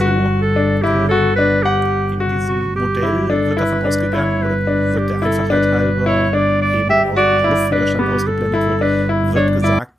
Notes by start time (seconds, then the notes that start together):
Already playing: G1 B4
0.01 F#4
0.42 A4
0.56 D4
0.82 E4 G4
1.09 F#4 A4
1.36 D4 B4
1.63 G4 F#5
2.20 F#4
2.49 F#4
2.75 G1 G4
3.03 E4
3.30 D4 A4
3.57 E4 B4
3.85 D4
4.13 E4 C#5
4.42 B4
4.67 D4
4.98 G4
5.22 E4 A4
5.50 D4 B4
6.06 E4 C#5
6.33 D4 D5
6.62 D5
6.89 G4 E5
7.16 F#4 D5
7.44 E4
7.72 D4 B4
7.99 B3 G4
8.27 G1 A4
8.54 E4
8.81 D4 B4
9.09 E4
9.35 D4 C#5
9.62 E4 D5